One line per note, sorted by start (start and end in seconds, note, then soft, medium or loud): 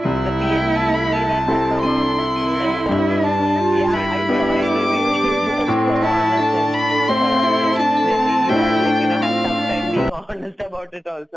0.04 2.85 C2 medium
0.04 0.14 C4 medium
0.04 1.43 E4 medium
0.22 0.33 E4 soft
0.40 0.52 E4 soft
0.40 0.76 G5 medium
0.58 0.69 G4 soft
0.75 0.86 C4 medium
0.75 0.95 A5 medium
0.94 1.14 B5 medium
1.12 1.23 A4 soft
1.12 1.81 A5 medium
1.29 1.40 C4 medium
1.47 2.85 C4 soft
1.47 1.85 C4 medium
1.47 2.85 E4 soft
1.47 1.58 G4 soft
1.47 2.85 A4 soft
1.65 1.76 G4 soft
1.82 1.94 C4 medium
1.82 2.20 D4 medium
1.82 2.86 C6 medium
2.01 2.11 A4 soft
2.18 2.89 E4 medium
2.18 2.29 A4 soft
2.36 2.47 C4 medium
2.54 2.65 E4 soft
2.71 2.81 A4 soft
2.88 5.64 G2 medium
2.88 3.25 E4 medium
2.88 2.99 G4 medium
3.06 3.17 B4 soft
3.23 3.60 D4 medium
3.23 3.95 A5 medium
3.40 3.51 D5 medium
3.58 3.95 F4 medium
3.58 3.69 G4 medium
3.93 4.97 E4 medium
3.93 4.04 G5 medium
3.93 4.63 B5 medium
4.11 4.21 G4 medium
4.28 5.64 B3 medium
4.28 5.64 D4 soft
4.28 5.65 G4 medium
4.28 4.39 D5 medium
4.46 4.57 D5 medium
4.63 4.74 G4 medium
4.63 5.67 D6 medium
4.80 4.91 G5 medium
4.97 5.70 D4 medium
4.97 5.08 G5 medium
5.15 5.26 G4 medium
5.32 5.43 B4 medium
5.49 5.60 G5 medium
5.67 8.45 A2 medium
5.67 6.04 C4 medium
5.67 5.77 A4 medium
5.84 5.95 C5 medium
6.02 6.40 E4 medium
6.02 6.12 C5 medium
6.02 6.75 A5 medium
6.20 6.30 E5 medium
6.37 7.11 D4 medium
6.37 6.48 A4 medium
6.73 6.84 A5 medium
6.73 7.09 B5 loud
6.91 7.01 A4 medium
7.08 8.46 A3 medium
7.08 7.45 C4 medium
7.08 8.46 C4 medium
7.08 8.46 C5 medium
7.08 7.19 E5 medium
7.08 7.77 C6 loud
7.26 7.36 E5 medium
7.43 7.81 E4 medium
7.43 7.54 A4 medium
7.62 7.72 A5 medium
7.78 8.13 D4 medium
7.78 8.50 A5 loud
7.78 7.90 A5 medium
7.97 8.07 A4 medium
8.14 8.51 C4 medium
8.14 8.25 C5 medium
8.33 8.43 A5 medium
8.49 9.92 A2 medium
8.49 9.92 A3 soft
8.49 9.92 D4 soft
8.49 8.87 E4 medium
8.49 8.61 F4 medium
8.49 9.93 C5 soft
8.49 9.24 G5 loud
8.69 8.80 A4 medium
8.85 9.22 D4 medium
9.06 9.16 C5 medium
9.21 9.59 C4 medium
9.21 9.34 F4 medium
9.21 9.96 F5 medium
9.58 9.95 D4 medium
9.58 9.71 D5 soft
9.79 9.90 F4 medium
9.95 10.10 C2 soft
9.95 10.10 G3 soft
9.95 10.10 C4 soft
9.95 10.10 E4 medium
9.95 10.10 B4 soft
9.95 10.10 E5 medium